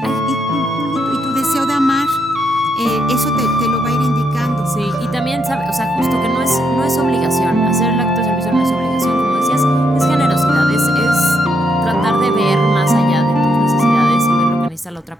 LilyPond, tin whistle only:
\new Staff \with { instrumentName = "Tin whistle" } { \time 6/8 \key f \major \tempo 4. = 41 cis'''4 e'''8 e'''4 cis'''8 | d'''2 r8 a''8 | c'''8 bes''8 a''8 a''4 c'''8 | d'''8. r16 e'''8 f'''4 bes''8 |
d'''8 c'''8 bes''8 bes''8 d'''8. r16 | }